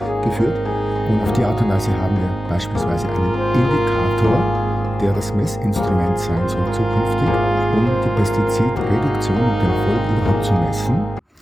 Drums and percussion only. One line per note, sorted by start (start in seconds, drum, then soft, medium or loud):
0.66 frame drum soft
0.96 frame drum soft
1.26 frame drum medium
2.16 frame drum soft
2.45 frame drum soft
2.75 frame drum medium
3.65 frame drum soft
3.95 frame drum soft
4.24 frame drum medium
5.14 frame drum soft
5.45 frame drum soft
5.76 frame drum medium
6.67 frame drum soft
6.97 frame drum soft
7.28 frame drum medium
8.17 frame drum soft
8.47 frame drum soft
8.77 frame drum medium
9.66 frame drum soft
10.25 frame drum medium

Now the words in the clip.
geführt. Und auf die Art und Weise haben wir beispielsweise einen Indikator, der das Messinstrument sein soll zukünftig, um die Pestizidreduktion und den Erfolg überhaupt zu messen,